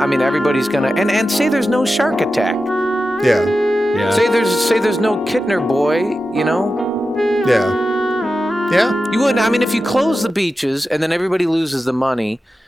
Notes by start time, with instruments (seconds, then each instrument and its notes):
Already playing: tine electric piano G#3 C4 D#4 F4 G4
0.01 duduk F4
0.39 tine electric piano G#3 C4 D#4 F4 G#4
0.79 tine electric piano G#3 C4 D#4 F4 A#4
1.32 tine electric piano G#3 C4 D#4 F4 G#4
1.59 tine electric piano G#4 C5
1.73 tine electric piano C5 D#5
1.86 tine electric piano D5 F5
2.00 tine electric piano D#5 G5
2.11 tine electric piano A#3 C#4 D#4 F4 F#4
2.52 tine electric piano A#3 C#4 D#4 F#4 F5
2.66 duduk F#4
3.19 duduk G#4
3.44 tine electric piano A#3 C#4 D#4 F4 F#4, duduk G#4
3.99 duduk A#4
4.24 tine electric piano A#3 C#4 D#4 F4 F#4
4.64 tine electric piano A#3 C#4 D#4 F4 G#4
5.04 tine electric piano A#3 C#4 D#4 F4 F#4
5.57 tine electric piano A#3 C#4 D#4 F4 F#4
5.85 tine electric piano A#5
6.11 tine electric piano F5
6.36 tine electric piano A#3 B3 D#4 F#4 G#4
6.77 tine electric piano A#3 B3 D#4 F#4 A#4
7.17 duduk G#4
7.44 duduk F#4
7.69 tine electric piano B3 D#4 F#4 A#4
7.78 tine electric piano B4
8.22 tine electric piano G#3 C4 D#4 F4 G4, duduk D#4
8.50 duduk F4
8.89 tine electric piano G#3 C4 D#4 F4 G#4
9.28 tine electric piano G#3 C4 D#4 F4 A4
9.37 tine electric piano A#4
9.83 tine electric piano C5 D#5
9.96 tine electric piano A#4 D5
10.09 tine electric piano G#4 C5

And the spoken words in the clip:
I mean everybody's gonna and and say there's no shark attack. Yeah. Yeah. Say there's say there's no Kintner boy. You know Yeah. Yeah. you wouldn't. I mean if you close the beaches and then everybody loses the money,